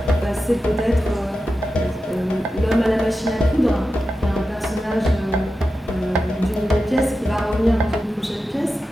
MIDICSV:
0, 0, Header, 1, 4, 480
1, 0, Start_track
1, 0, Tempo, 275103
1, 159, Time_signature, 12, 3, 24, 8
1, 14028, End_track
2, 0, Start_track
2, 0, Title_t, "Bombo"
2, 152, Note_on_c, 9, 43, 105
2, 327, Note_off_c, 9, 43, 0
2, 880, Note_on_c, 9, 37, 28
2, 1055, Note_off_c, 9, 37, 0
2, 1372, Note_on_c, 9, 37, 75
2, 1546, Note_off_c, 9, 37, 0
2, 1616, Note_on_c, 9, 43, 90
2, 1790, Note_off_c, 9, 43, 0
2, 2586, Note_on_c, 9, 37, 31
2, 2761, Note_off_c, 9, 37, 0
2, 2840, Note_on_c, 9, 37, 75
2, 3014, Note_off_c, 9, 37, 0
2, 3071, Note_on_c, 9, 43, 117
2, 3246, Note_off_c, 9, 43, 0
2, 3803, Note_on_c, 9, 37, 31
2, 3977, Note_off_c, 9, 37, 0
2, 4278, Note_on_c, 9, 37, 79
2, 4452, Note_off_c, 9, 37, 0
2, 4503, Note_on_c, 9, 43, 94
2, 4678, Note_off_c, 9, 43, 0
2, 5464, Note_on_c, 9, 37, 28
2, 5639, Note_off_c, 9, 37, 0
2, 5705, Note_on_c, 9, 37, 69
2, 5879, Note_off_c, 9, 37, 0
2, 5941, Note_on_c, 9, 37, 36
2, 5941, Note_on_c, 9, 43, 109
2, 6116, Note_off_c, 9, 37, 0
2, 6116, Note_off_c, 9, 43, 0
2, 6899, Note_on_c, 9, 37, 28
2, 7074, Note_off_c, 9, 37, 0
2, 7135, Note_on_c, 9, 37, 72
2, 7310, Note_off_c, 9, 37, 0
2, 7373, Note_on_c, 9, 43, 92
2, 7548, Note_off_c, 9, 43, 0
2, 8349, Note_on_c, 9, 37, 26
2, 8523, Note_off_c, 9, 37, 0
2, 8581, Note_on_c, 9, 37, 53
2, 8755, Note_off_c, 9, 37, 0
2, 8823, Note_on_c, 9, 43, 107
2, 8997, Note_off_c, 9, 43, 0
2, 9314, Note_on_c, 9, 37, 93
2, 9488, Note_off_c, 9, 37, 0
2, 9782, Note_on_c, 9, 37, 31
2, 9782, Note_on_c, 9, 43, 97
2, 9957, Note_off_c, 9, 37, 0
2, 9957, Note_off_c, 9, 43, 0
2, 10035, Note_on_c, 9, 37, 32
2, 10209, Note_off_c, 9, 37, 0
2, 10738, Note_on_c, 9, 37, 98
2, 10738, Note_on_c, 9, 43, 93
2, 10913, Note_off_c, 9, 37, 0
2, 10913, Note_off_c, 9, 43, 0
2, 11000, Note_on_c, 9, 37, 31
2, 11174, Note_off_c, 9, 37, 0
2, 11470, Note_on_c, 9, 37, 25
2, 11645, Note_off_c, 9, 37, 0
2, 11705, Note_on_c, 9, 43, 93
2, 11879, Note_off_c, 9, 43, 0
2, 12179, Note_on_c, 9, 37, 79
2, 12354, Note_off_c, 9, 37, 0
2, 12657, Note_on_c, 9, 37, 28
2, 12657, Note_on_c, 9, 43, 82
2, 12832, Note_off_c, 9, 37, 0
2, 12832, Note_off_c, 9, 43, 0
2, 12899, Note_on_c, 9, 37, 30
2, 13073, Note_off_c, 9, 37, 0
2, 13617, Note_on_c, 9, 37, 88
2, 13617, Note_on_c, 9, 43, 90
2, 13791, Note_off_c, 9, 37, 0
2, 13791, Note_off_c, 9, 43, 0
2, 14028, End_track
3, 0, Start_track
3, 0, Title_t, "Djembe"
3, 136, Note_on_c, 9, 64, 96
3, 164, Note_on_c, 9, 62, 96
3, 311, Note_off_c, 9, 64, 0
3, 338, Note_off_c, 9, 62, 0
3, 379, Note_on_c, 9, 62, 66
3, 398, Note_on_c, 9, 63, 76
3, 554, Note_off_c, 9, 62, 0
3, 573, Note_off_c, 9, 63, 0
3, 646, Note_on_c, 9, 63, 81
3, 821, Note_off_c, 9, 63, 0
3, 869, Note_on_c, 9, 63, 65
3, 1043, Note_off_c, 9, 63, 0
3, 1119, Note_on_c, 9, 62, 76
3, 1125, Note_on_c, 9, 63, 101
3, 1293, Note_off_c, 9, 62, 0
3, 1299, Note_off_c, 9, 63, 0
3, 1607, Note_on_c, 9, 64, 74
3, 1781, Note_off_c, 9, 64, 0
3, 1851, Note_on_c, 9, 62, 60
3, 1851, Note_on_c, 9, 63, 59
3, 1855, Note_off_c, 9, 63, 0
3, 1855, Note_on_c, 9, 63, 107
3, 2025, Note_off_c, 9, 62, 0
3, 2030, Note_off_c, 9, 63, 0
3, 2564, Note_on_c, 9, 62, 68
3, 2578, Note_on_c, 9, 63, 105
3, 2739, Note_off_c, 9, 62, 0
3, 2752, Note_off_c, 9, 63, 0
3, 2808, Note_on_c, 9, 63, 55
3, 2983, Note_off_c, 9, 63, 0
3, 3049, Note_on_c, 9, 64, 71
3, 3224, Note_off_c, 9, 64, 0
3, 3294, Note_on_c, 9, 62, 57
3, 3468, Note_off_c, 9, 62, 0
3, 3787, Note_on_c, 9, 63, 55
3, 3961, Note_off_c, 9, 63, 0
3, 4014, Note_on_c, 9, 62, 67
3, 4189, Note_off_c, 9, 62, 0
3, 4491, Note_on_c, 9, 64, 69
3, 4665, Note_off_c, 9, 64, 0
3, 4733, Note_on_c, 9, 62, 58
3, 4733, Note_on_c, 9, 63, 54
3, 4739, Note_off_c, 9, 62, 0
3, 4739, Note_on_c, 9, 62, 110
3, 4908, Note_off_c, 9, 63, 0
3, 4913, Note_off_c, 9, 62, 0
3, 4985, Note_on_c, 9, 62, 77
3, 5159, Note_off_c, 9, 62, 0
3, 5222, Note_on_c, 9, 62, 79
3, 5397, Note_off_c, 9, 62, 0
3, 5686, Note_on_c, 9, 63, 67
3, 5861, Note_off_c, 9, 63, 0
3, 5944, Note_on_c, 9, 63, 109
3, 5949, Note_on_c, 9, 64, 83
3, 6119, Note_off_c, 9, 63, 0
3, 6123, Note_off_c, 9, 64, 0
3, 6181, Note_on_c, 9, 62, 65
3, 6356, Note_off_c, 9, 62, 0
3, 6423, Note_on_c, 9, 63, 108
3, 6428, Note_on_c, 9, 62, 24
3, 6598, Note_off_c, 9, 63, 0
3, 6602, Note_off_c, 9, 62, 0
3, 6645, Note_on_c, 9, 63, 59
3, 6819, Note_off_c, 9, 63, 0
3, 6873, Note_on_c, 9, 62, 76
3, 6902, Note_on_c, 9, 63, 98
3, 7048, Note_off_c, 9, 62, 0
3, 7076, Note_off_c, 9, 63, 0
3, 7369, Note_on_c, 9, 62, 23
3, 7369, Note_on_c, 9, 64, 74
3, 7380, Note_on_c, 9, 63, 110
3, 7543, Note_off_c, 9, 62, 0
3, 7543, Note_off_c, 9, 64, 0
3, 7555, Note_off_c, 9, 63, 0
3, 7604, Note_on_c, 9, 62, 59
3, 7604, Note_on_c, 9, 63, 54
3, 7612, Note_off_c, 9, 63, 0
3, 7612, Note_on_c, 9, 63, 99
3, 7779, Note_off_c, 9, 62, 0
3, 7786, Note_off_c, 9, 63, 0
3, 8091, Note_on_c, 9, 62, 97
3, 8265, Note_off_c, 9, 62, 0
3, 8324, Note_on_c, 9, 62, 73
3, 8499, Note_off_c, 9, 62, 0
3, 8572, Note_on_c, 9, 62, 25
3, 8572, Note_on_c, 9, 63, 62
3, 8746, Note_off_c, 9, 62, 0
3, 8746, Note_off_c, 9, 63, 0
3, 8809, Note_on_c, 9, 64, 76
3, 8830, Note_on_c, 9, 62, 101
3, 8983, Note_off_c, 9, 64, 0
3, 9005, Note_off_c, 9, 62, 0
3, 9287, Note_on_c, 9, 62, 67
3, 9311, Note_on_c, 9, 63, 77
3, 9461, Note_off_c, 9, 62, 0
3, 9486, Note_off_c, 9, 63, 0
3, 9534, Note_on_c, 9, 63, 56
3, 9709, Note_off_c, 9, 63, 0
3, 9794, Note_on_c, 9, 62, 94
3, 9969, Note_off_c, 9, 62, 0
3, 10261, Note_on_c, 9, 62, 64
3, 10261, Note_on_c, 9, 64, 62
3, 10271, Note_on_c, 9, 63, 80
3, 10435, Note_off_c, 9, 62, 0
3, 10435, Note_off_c, 9, 64, 0
3, 10445, Note_off_c, 9, 63, 0
3, 10740, Note_on_c, 9, 62, 93
3, 10915, Note_off_c, 9, 62, 0
3, 10971, Note_on_c, 9, 62, 22
3, 10971, Note_on_c, 9, 63, 53
3, 11145, Note_off_c, 9, 62, 0
3, 11145, Note_off_c, 9, 63, 0
3, 11208, Note_on_c, 9, 62, 73
3, 11227, Note_on_c, 9, 63, 84
3, 11383, Note_off_c, 9, 62, 0
3, 11401, Note_off_c, 9, 63, 0
3, 11693, Note_on_c, 9, 62, 105
3, 11702, Note_on_c, 9, 64, 71
3, 11868, Note_off_c, 9, 62, 0
3, 11876, Note_off_c, 9, 64, 0
3, 12178, Note_on_c, 9, 63, 74
3, 12353, Note_off_c, 9, 63, 0
3, 12415, Note_on_c, 9, 63, 56
3, 12589, Note_off_c, 9, 63, 0
3, 12884, Note_on_c, 9, 62, 93
3, 13058, Note_off_c, 9, 62, 0
3, 13131, Note_on_c, 9, 62, 65
3, 13131, Note_on_c, 9, 64, 63
3, 13305, Note_off_c, 9, 62, 0
3, 13305, Note_off_c, 9, 64, 0
3, 13374, Note_on_c, 9, 64, 80
3, 13548, Note_off_c, 9, 64, 0
3, 13607, Note_on_c, 9, 62, 22
3, 13781, Note_off_c, 9, 62, 0
3, 13829, Note_on_c, 9, 62, 23
3, 13829, Note_on_c, 9, 63, 54
3, 13842, Note_off_c, 9, 62, 0
3, 13842, Note_on_c, 9, 62, 99
3, 14003, Note_off_c, 9, 63, 0
3, 14016, Note_off_c, 9, 62, 0
3, 14028, End_track
4, 0, Start_track
4, 0, Title_t, "Drums"
4, 142, Note_on_c, 9, 56, 74
4, 317, Note_off_c, 9, 56, 0
4, 639, Note_on_c, 9, 56, 51
4, 813, Note_off_c, 9, 56, 0
4, 1124, Note_on_c, 9, 56, 56
4, 1298, Note_off_c, 9, 56, 0
4, 1603, Note_on_c, 9, 56, 52
4, 1778, Note_off_c, 9, 56, 0
4, 1846, Note_on_c, 9, 56, 49
4, 2020, Note_off_c, 9, 56, 0
4, 2338, Note_on_c, 9, 56, 57
4, 2512, Note_off_c, 9, 56, 0
4, 2827, Note_on_c, 9, 56, 57
4, 3002, Note_off_c, 9, 56, 0
4, 3066, Note_on_c, 9, 56, 79
4, 3240, Note_off_c, 9, 56, 0
4, 3550, Note_on_c, 9, 56, 54
4, 3724, Note_off_c, 9, 56, 0
4, 4020, Note_on_c, 9, 56, 55
4, 4194, Note_off_c, 9, 56, 0
4, 4494, Note_on_c, 9, 56, 49
4, 4668, Note_off_c, 9, 56, 0
4, 4731, Note_on_c, 9, 56, 55
4, 4906, Note_off_c, 9, 56, 0
4, 5221, Note_on_c, 9, 56, 62
4, 5396, Note_off_c, 9, 56, 0
4, 5703, Note_on_c, 9, 56, 56
4, 5878, Note_off_c, 9, 56, 0
4, 5951, Note_on_c, 9, 56, 77
4, 6126, Note_off_c, 9, 56, 0
4, 6442, Note_on_c, 9, 56, 57
4, 6616, Note_off_c, 9, 56, 0
4, 6916, Note_on_c, 9, 56, 50
4, 7090, Note_off_c, 9, 56, 0
4, 7380, Note_on_c, 9, 56, 45
4, 7554, Note_off_c, 9, 56, 0
4, 7609, Note_on_c, 9, 56, 49
4, 7784, Note_off_c, 9, 56, 0
4, 8096, Note_on_c, 9, 56, 45
4, 8270, Note_off_c, 9, 56, 0
4, 8568, Note_on_c, 9, 56, 46
4, 8743, Note_off_c, 9, 56, 0
4, 8807, Note_on_c, 9, 56, 59
4, 8981, Note_off_c, 9, 56, 0
4, 9298, Note_on_c, 9, 56, 46
4, 9473, Note_off_c, 9, 56, 0
4, 9787, Note_on_c, 9, 56, 46
4, 9961, Note_off_c, 9, 56, 0
4, 10269, Note_on_c, 9, 56, 46
4, 10444, Note_off_c, 9, 56, 0
4, 10511, Note_on_c, 9, 56, 48
4, 10685, Note_off_c, 9, 56, 0
4, 10989, Note_on_c, 9, 56, 53
4, 11164, Note_off_c, 9, 56, 0
4, 11450, Note_on_c, 9, 56, 52
4, 11624, Note_off_c, 9, 56, 0
4, 11694, Note_on_c, 9, 56, 76
4, 11869, Note_off_c, 9, 56, 0
4, 12169, Note_on_c, 9, 56, 54
4, 12344, Note_off_c, 9, 56, 0
4, 12660, Note_on_c, 9, 56, 54
4, 12835, Note_off_c, 9, 56, 0
4, 13133, Note_on_c, 9, 56, 48
4, 13307, Note_off_c, 9, 56, 0
4, 13378, Note_on_c, 9, 56, 49
4, 13553, Note_off_c, 9, 56, 0
4, 13853, Note_on_c, 9, 56, 50
4, 14027, Note_off_c, 9, 56, 0
4, 14028, End_track
0, 0, End_of_file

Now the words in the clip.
passer peut-être l'homme à la machine à coudre, qui est un personnage d'une de mes pièces qui va revenir dans une prochaine pièce,